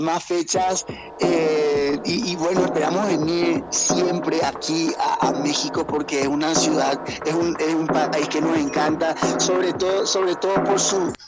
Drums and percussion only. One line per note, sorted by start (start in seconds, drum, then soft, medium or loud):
0.56 kick medium
0.56 ride medium
0.75 ride soft
0.89 kick medium
0.89 ride medium
1.22 snare loud
1.22 ride medium
1.55 ride medium
1.75 kick medium
1.89 ride medium
2.09 kick medium
2.22 ride medium
2.56 snare loud
2.56 ride medium
2.89 ride medium
3.09 snare soft
3.22 kick medium
3.22 ride medium
3.43 snare soft
3.56 kick medium
3.56 ride medium
3.75 ride soft
3.89 snare loud
3.89 ride medium
4.09 ride soft
4.23 ride medium
4.42 kick medium
4.55 ride medium
4.89 ride medium
5.22 snare medium
5.22 ride medium
5.55 ride medium
5.75 kick medium
5.89 kick medium
5.89 ride medium
6.08 ride soft
6.22 kick medium
6.22 ride medium
6.55 snare loud
6.55 ride medium
6.88 ride medium
7.08 kick medium
7.21 ride medium
7.42 kick medium
7.55 ride medium
7.89 snare loud
7.89 ride medium
8.22 ride medium
8.43 snare soft
8.56 kick medium
8.56 ride medium
8.76 snare soft
8.89 kick medium
8.89 ride medium
9.08 ride soft
9.22 snare loud
9.22 ride medium
9.41 ride soft
9.56 ride medium
9.75 kick medium
9.89 ride medium
10.22 ride medium
10.56 snare loud
10.56 ride medium
10.89 ride medium
11.09 kick medium